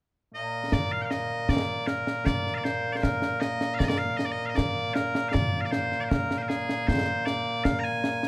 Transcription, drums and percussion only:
0.72 concert bass drum, snare
1.11 snare
1.49 concert bass drum, snare
1.87 snare
2.07 snare
2.26 concert bass drum, snare
2.47 snare
2.65 snare
3.03 concert bass drum, snare
3.22 snare
3.42 snare
3.61 snare
3.80 concert bass drum, snare
4.19 snare
4.58 concert bass drum, snare
4.96 snare
5.15 snare
5.34 concert bass drum, snare
5.73 snare
5.92 snare
6.11 concert bass drum, snare
6.31 snare
6.50 snare
6.69 snare
6.88 concert bass drum, snare
7.27 snare
7.65 concert bass drum, snare
8.04 snare
8.23 snare

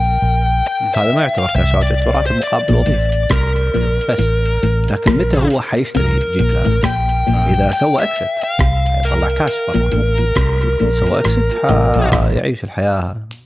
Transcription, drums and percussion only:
0.04 cabasa
0.22 cabasa
0.65 cabasa
1.09 cabasa
1.36 cabasa
1.80 cabasa
1.98 cabasa
2.42 closed hi-hat, cabasa
2.68 closed hi-hat
2.86 closed hi-hat, cabasa
3.12 closed hi-hat, cabasa
3.30 kick, cross-stick, closed hi-hat
3.56 closed hi-hat, cabasa
3.74 open hi-hat, cabasa
4.01 closed hi-hat
4.18 closed hi-hat, cabasa
4.46 closed hi-hat
4.62 closed hi-hat, cabasa
4.88 closed hi-hat, cabasa
5.06 kick, cross-stick, closed hi-hat
5.33 closed hi-hat, cabasa
5.50 open hi-hat, cabasa
5.77 closed hi-hat
5.95 closed hi-hat
6.21 closed hi-hat
6.39 closed hi-hat
6.65 closed hi-hat
6.83 kick, cross-stick, closed hi-hat
7.09 closed hi-hat
7.27 open hi-hat
7.54 closed hi-hat
7.72 closed hi-hat
7.98 closed hi-hat
8.16 closed hi-hat
8.41 closed hi-hat
8.59 kick, cross-stick, closed hi-hat
8.86 closed hi-hat
9.03 open hi-hat
9.30 closed hi-hat
9.48 closed hi-hat
9.74 closed hi-hat
9.92 closed hi-hat
10.18 closed hi-hat
10.35 kick, cross-stick, closed hi-hat
10.62 closed hi-hat
10.80 open hi-hat
11.07 closed hi-hat
11.24 cross-stick, closed hi-hat
11.51 closed hi-hat
11.69 closed hi-hat
11.94 closed hi-hat
12.12 kick, cross-stick, closed hi-hat

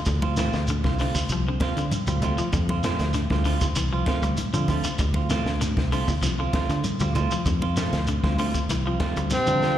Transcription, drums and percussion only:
0.05 kick, closed hi-hat, high conga, low conga, shekere
0.22 high conga
0.37 snare, closed hi-hat, shekere
0.53 snare, shekere
0.67 closed hi-hat, high conga, shekere
0.84 kick, snare, high conga
0.99 snare, open hi-hat, shekere
1.15 kick, low conga, shekere
1.29 closed hi-hat, high conga, shekere
1.60 kick, snare, closed hi-hat, high conga
1.77 closed hi-hat, shekere
1.91 closed hi-hat, high conga, shekere
2.07 high conga, shekere
2.22 closed hi-hat, low conga, shekere
2.38 shekere
2.53 kick, closed hi-hat, high conga, low conga, shekere
2.69 high conga
2.83 snare, closed hi-hat, shekere
2.99 snare, closed hi-hat, shekere
3.13 snare, closed hi-hat, high conga, shekere
3.30 kick, snare, high conga
3.45 open hi-hat, high conga, shekere
3.61 kick, closed hi-hat, low conga, shekere
3.75 closed hi-hat, shekere
4.06 kick, snare, closed hi-hat, high conga
4.22 closed hi-hat, shekere
4.37 closed hi-hat, high conga, shekere
4.54 shekere
4.68 kick, open hi-hat, low conga, shekere
4.84 closed hi-hat, shekere
4.98 kick, closed hi-hat, high conga, low conga, shekere
5.14 high conga
5.30 snare, closed hi-hat, shekere
5.46 snare, shekere
5.61 snare, closed hi-hat, high conga, shekere
5.77 kick, snare, high conga
5.92 open hi-hat, shekere
6.08 kick, low conga, shekere
6.23 snare, closed hi-hat, high conga, shekere
6.53 kick, snare, closed hi-hat, high conga
6.69 snare, closed hi-hat, shekere
6.84 closed hi-hat, high conga, shekere
7.00 high conga, shekere
7.15 closed hi-hat, low conga, shekere
7.31 shekere
7.46 kick, closed hi-hat, high conga, low conga, shekere
7.62 high conga
7.77 snare, closed hi-hat, shekere
7.93 snare, closed hi-hat, shekere
8.07 closed hi-hat, high conga, shekere
8.24 kick, snare, high conga
8.38 open hi-hat, shekere
8.54 kick, closed hi-hat, shekere
8.69 snare, closed hi-hat, high conga, shekere
9.00 kick, snare, closed hi-hat, high conga
9.16 closed hi-hat, shekere
9.30 snare, high conga, shekere
9.47 high conga, shekere
9.62 snare, shekere

